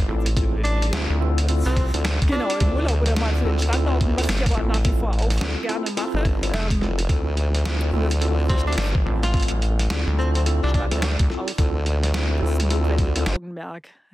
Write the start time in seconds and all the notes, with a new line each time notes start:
Already playing: impact
0.08 A1 C4 E4 F4 A4
0.26 closed hi-hat
0.37 C4 E4 F4 A4, kick, closed hi-hat
0.64 D4, closed hi-hat
0.82 snare, closed hi-hat
0.92 D2 C4 E4 F4 A4, snare, closed hi-hat
1.10 D2
1.21 C4 E4 F4 A4
1.38 closed hi-hat
1.49 C4 E4 F4 A4, closed hi-hat
1.66 C2 C4
1.77 kick, closed hi-hat
1.94 D2 C4 E4 F4 A4, closed hi-hat
2.05 snare, closed hi-hat
2.22 D2, kick, closed hi-hat
2.32 C4 D4 E4 F4 A4
2.50 closed hi-hat
2.60 D2 C4 E4 F4 A4, kick, closed hi-hat
2.88 closed hi-hat
3.06 snare, closed hi-hat
3.16 C4 E4 F4 A4, snare, closed hi-hat
3.44 D2 C4 E4 F4 A4
3.62 closed hi-hat
3.73 C4 E4 F4 A4, closed hi-hat
4.01 kick, closed hi-hat
4.18 C4 E4 F4 A4, closed hi-hat
4.24 closed hi-hat
4.29 G1, snare, closed hi-hat
4.37 closed hi-hat
4.46 kick, closed hi-hat
4.49 closed hi-hat
4.51 closed hi-hat
4.54 A1 C4 E4 F4 A4, closed hi-hat
4.74 snare, closed hi-hat
4.85 C4 E4 F4 A4, kick, closed hi-hat
5.13 closed hi-hat
5.19 closed hi-hat
5.22 closed hi-hat
5.30 snare, closed hi-hat
5.38 D2 C4 E4 F4 A4, snare, closed hi-hat
5.41 closed hi-hat
5.69 C4 E4 F4 A4, closed hi-hat
5.86 closed hi-hat
5.97 C4 E4 F4 A4, closed hi-hat
6.14 G1
6.25 kick, closed hi-hat
6.42 C4 E4 F4 A4, closed hi-hat
6.53 F1, snare, closed hi-hat
6.70 kick, closed hi-hat
6.81 F1 C4 E4 F4 A4, snare
6.99 closed hi-hat
7.09 D2 C4 E4 F4 A4, kick, closed hi-hat
7.37 closed hi-hat
7.55 snare, closed hi-hat
7.65 C4 E4 F4 A4, snare, closed hi-hat
7.93 D2 C4 E4 F4 A4
8.11 closed hi-hat
8.21 C4 E4 F4 A4, closed hi-hat
8.49 C4, kick, closed hi-hat
8.67 C4 D4 E4 F4 A4
8.73 closed hi-hat
8.77 G1 D4, snare, closed hi-hat
8.95 kick
9.06 A1 C4 E4 F4 A4
9.23 F4, snare, closed hi-hat
9.34 C4 E4 F4 A4, kick, closed hi-hat
9.37 closed hi-hat
9.40 closed hi-hat
9.42 closed hi-hat
9.48 closed hi-hat
9.62 closed hi-hat
9.79 snare, closed hi-hat
9.90 D2 C4 E4 F4 A4, snare, closed hi-hat
10.07 D2
10.18 C4 E4 F4 A4
10.35 C4, closed hi-hat
10.46 C4 E4 F4 A4, closed hi-hat
10.63 C2 D4
10.74 D4, kick, closed hi-hat
10.91 D2 C4 E4 F4 A4, closed hi-hat
11.02 snare, closed hi-hat
11.19 D2, kick, closed hi-hat
11.30 C4 E4 F4 A4, snare
11.48 closed hi-hat
11.58 D2 C4 E4 F4 A4, kick, closed hi-hat
11.86 closed hi-hat
12.03 snare, closed hi-hat
12.14 C4 E4 F4 A4, snare, closed hi-hat
12.42 D2 C4 E4 F4 A4
12.60 closed hi-hat
12.70 C4 E4 F4 A4, closed hi-hat
12.98 kick, closed hi-hat
13.16 C4 E4 F4 A4, closed hi-hat
13.26 G1, snare, closed hi-hat